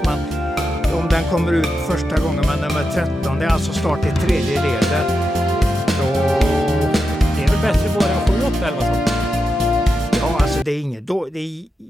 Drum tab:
CC |----------------|----------------|x---------------|--------------x-|
HH |x-x-x-x-x-x-x-x-|x-x-x-x-x-x-----|-xxx-xxxxxxx-xxx|xxxx-xxxxxxx-x-x|
TB |----------------|----------------|----x-------x---|----x-------x---|
SD |----r-------r---|----r-------o---|----o-------o---|----o-------o---|
T1 |----------------|-------------o--|----------------|----------------|
T2 |----------------|--------------o-|----------------|----------------|
FT |----------------|---------------o|----------------|----------------|
BD |o-----o-o-------|o-o-------o-----|o---------o-----|o-----o-o-o---o-|

CC |----------------|
HH |xxxx-xxxxxxx-xxx|
TB |----x-------x---|
SD |----o-------o---|
T1 |----------------|
T2 |----------------|
FT |----------------|
BD |----------o---o-|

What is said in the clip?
Men om den kommer ut första gången med nummer 13, det är alltså start i tredje ledet. Då, Det är väl bättre både än 7, 8, 11, 12? ja alltså det är inget då, det är,